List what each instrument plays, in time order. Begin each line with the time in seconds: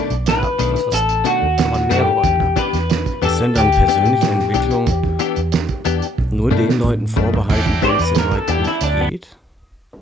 Already playing: clean electric guitar B2 D#3 A3 D4 D5
0.10 fingered electric bass B1, closed hi-hat
0.26 clean electric guitar B4, snare, closed hi-hat
0.43 kick, closed hi-hat
0.59 fingered electric bass B1, clean electric guitar B2 D#3 A3 D4, closed hi-hat
0.76 closed hi-hat
0.92 fingered electric bass A1, clean electric guitar A4, closed hi-hat
1.09 closed hi-hat
1.24 clean electric guitar B2 D#3 A3 D4 F#4, closed hi-hat
1.42 fingered electric bass D#2
1.58 snare, closed hi-hat
1.74 snare, closed hi-hat
1.90 fingered electric bass F#2, clean electric guitar B2 D#3 A3 D4 G4, closed hi-hat
2.24 fingered electric bass E2, kick, closed hi-hat
2.40 kick
2.56 clean electric guitar E3 B3 D4 G4 B4, kick, closed hi-hat
2.73 fingered electric bass E2, snare, closed hi-hat
2.90 snare, closed hi-hat
3.06 kick, closed hi-hat
3.22 fingered electric bass E2, clean electric guitar E3 B3 D4 G4 A4, closed hi-hat
3.55 fingered electric bass D2, clean electric guitar G4, closed hi-hat
3.72 closed hi-hat
3.88 clean electric guitar E3 B3 D4 G4, closed hi-hat
4.05 fingered electric bass A2, closed hi-hat
4.21 snare, closed hi-hat
4.40 snare
4.54 fingered electric bass B1, clean electric guitar E3 B3 D4 G4, closed hi-hat
4.71 closed hi-hat
4.87 fingered electric bass E2, kick, closed hi-hat
5.04 kick
5.19 clean electric guitar E3 B3 D4 G4, closed hi-hat
5.36 fingered electric bass E2, closed hi-hat
5.52 snare, closed hi-hat
5.69 kick, closed hi-hat
5.85 fingered electric bass E2, clean electric guitar E3 B3 D4 G4, closed hi-hat
6.02 closed hi-hat
6.18 fingered electric bass B1, kick
6.51 clean electric guitar B2 D#3 A3 D4, fingered electric bass B2, mid tom
6.69 snare
6.84 fingered electric bass A2, kick
7.16 fingered electric bass F#2, clean electric guitar B2 D#3 A3 D4, kick
7.34 floor tom
7.48 fingered electric bass E2, horn section D4 E4 G4, kick, crash
7.66 kick, closed hi-hat
7.82 clean electric guitar E3 B3 D4 G4 D5, kick, closed hi-hat
7.99 fingered electric bass E2, clean electric guitar B4, closed hi-hat
8.15 clean electric guitar A#4, snare, closed hi-hat
8.31 clean electric guitar A4, kick, closed hi-hat
8.47 fingered electric bass E2, clean electric guitar E3 B3 D4 G4, horn section D4 E4 G4, closed hi-hat
8.64 clean electric guitar E4, snare, closed hi-hat
8.81 fingered electric bass D2, clean electric guitar D4, closed hi-hat
9.01 clean electric guitar B3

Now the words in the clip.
ja, was, was kann man mehr wollen. Ne? Ist denn dann persönliche Entwicklung nur den Leuten vorbehalten, denen es soweit gut geht.